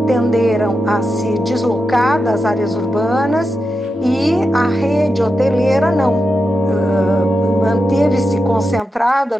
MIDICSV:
0, 0, Header, 1, 5, 480
1, 0, Start_track
1, 0, Tempo, 855920
1, 2215, Tempo, 828729
1, 2216, Time_signature, 12, 3, 24, 8
1, 5023, End_track
2, 0, Start_track
2, 0, Title_t, "French horn"
2, 0, Program_c, 0, 60
2, 0, Note_on_c, 0, 63, 40
2, 58, Note_on_c, 0, 64, 51
2, 67, Note_off_c, 0, 63, 0
2, 1971, Note_off_c, 0, 64, 0
2, 1975, Note_on_c, 0, 73, 43
2, 2212, Note_off_c, 0, 73, 0
2, 2215, Note_on_c, 0, 64, 63
2, 2773, Note_off_c, 0, 64, 0
2, 2943, Note_on_c, 0, 75, 43
2, 3673, Note_on_c, 0, 73, 55
2, 3682, Note_off_c, 0, 75, 0
2, 4391, Note_on_c, 0, 71, 43
2, 4399, Note_off_c, 0, 73, 0
2, 4861, Note_on_c, 0, 70, 49
2, 4870, Note_off_c, 0, 71, 0
2, 5023, Note_off_c, 0, 70, 0
2, 5023, End_track
3, 0, Start_track
3, 0, Title_t, "French horn"
3, 0, Program_c, 1, 60
3, 0, Note_on_c, 1, 61, 29
3, 2035, Note_off_c, 1, 61, 0
3, 2217, Note_on_c, 1, 61, 34
3, 5023, Note_off_c, 1, 61, 0
3, 5023, End_track
4, 0, Start_track
4, 0, Title_t, "French horn"
4, 0, Program_c, 2, 60
4, 0, Note_on_c, 2, 58, 33
4, 2032, Note_off_c, 2, 58, 0
4, 2214, Note_on_c, 2, 58, 37
4, 5023, Note_off_c, 2, 58, 0
4, 5023, End_track
5, 0, Start_track
5, 0, Title_t, "French horn"
5, 0, Program_c, 3, 60
5, 0, Note_on_c, 3, 44, 30
5, 2035, Note_off_c, 3, 44, 0
5, 2219, Note_on_c, 3, 43, 33
5, 5023, Note_off_c, 3, 43, 0
5, 5023, End_track
0, 0, End_of_file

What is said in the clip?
tenderam a se deslocar das áreas urbanas e a rede hoteleira não. Uh, manteve-se concentrada